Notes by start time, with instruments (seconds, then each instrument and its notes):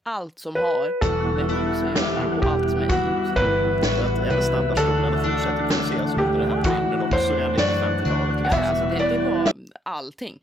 0.55 felt piano B4
1.01 picked electric bass E1, twelve-string acoustic guitar E2 F#4, tonewheel organ E3 G3 B3 E4 F#5, felt piano A4, kick, closed hi-hat
1.49 twelve-string acoustic guitar E4
1.96 twelve-string acoustic guitar G3, snare, closed hi-hat
2.42 picked electric bass E1, felt piano G4, kick
2.89 twelve-string acoustic guitar E3, felt piano F#4, kick, closed hi-hat
3.36 picked electric bass G1, twelve-string acoustic guitar E4, felt piano B4, kick
3.83 picked electric bass A1, twelve-string acoustic guitar F#4, snare, closed hi-hat
4.30 picked electric bass C2, twelve-string acoustic guitar E4, felt piano B4
4.77 picked electric bass D2, twelve-string acoustic guitar D3 F#4, tonewheel organ A3 D4 F#5, felt piano A4, closed hi-hat
5.24 twelve-string acoustic guitar D4
5.70 twelve-string acoustic guitar A3, snare, closed hi-hat
6.17 picked electric bass D2, felt piano G4
6.64 twelve-string acoustic guitar E3, felt piano F#4, kick, closed hi-hat
7.11 picked electric bass E2, twelve-string acoustic guitar D4, felt piano C5, kick
7.58 picked electric bass F#2, twelve-string acoustic guitar F#4, felt piano D5, snare, closed hi-hat
8.05 picked electric bass D2, twelve-string acoustic guitar D4
8.45 felt piano F#5
8.52 picked electric bass E1, twelve-string acoustic guitar E2 F#4, tonewheel organ E3 G3 B3, felt piano E5, kick, closed hi-hat
8.99 twelve-string acoustic guitar E4, felt piano D5
9.46 twelve-string acoustic guitar G3, felt piano E5, snare, closed hi-hat